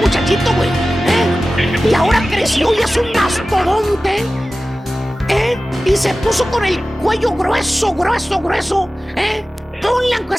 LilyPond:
<<
  \new Staff \with { instrumentName = "Lead electric guitar" } { \time 6/8 \key d \minor \tempo 4. = 58 <f' f''>2 r4 | r2. | r2. | r2. |
r2. | }
  \new Staff \with { instrumentName = "Distorted electric guitar" } { \time 6/8 \key d \minor <f, c f a c' f'>8 <f a c' f'>8 <f a c' f'>8 <f a c' f'>8 <f a c' f'>8 <f a c' f'>8 | r2. | r2. | r2. |
r2. | }
  \new Staff \with { instrumentName = "Clean electric guitar" } { \clef bass \time 6/8 \key d \minor r2. | d,8 a,8 a,8 d8 f'8 d8 | c8 g8 c'8 e'8 c''8 e'8 | <d, a, d a f'>2.~ |
<d, a, d a f'>2. | }
  \new Staff \with { instrumentName = "Picked electric bass" } { \clef bass \time 6/8 \key d \minor f,,8 f,,8 f,,8 f,8 f,,8 f,,8 | d,,8 d,,8 d,,8 d,,8 d,,8 d,,8 | c,8 c,8 c,8 c,8 c,8 c,8 | d,,2.~ |
d,,2. | }
  \new DrumStaff \with { instrumentName = "Drums" } \drummode { \time 6/8 <bd cymr>8 cymr8 cymr8 <cymr sn>8 cymr8 cymr8 | <cymc bd>8 hh8 hh8 <hh sn>8 hh8 hh8 | hh8 hh8 hh8 bd16 bd8 sn16 bd16 sn16 | <bd cymr>4. r4. |
r4. r4. | }
>>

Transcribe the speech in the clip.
muchachito, güey. ¿Eh? Y ahora creció y es un mastodonte. ¿Eh? Y se puso con el cuello grueso, grueso, grueso. ¿Eh? Ponle aunque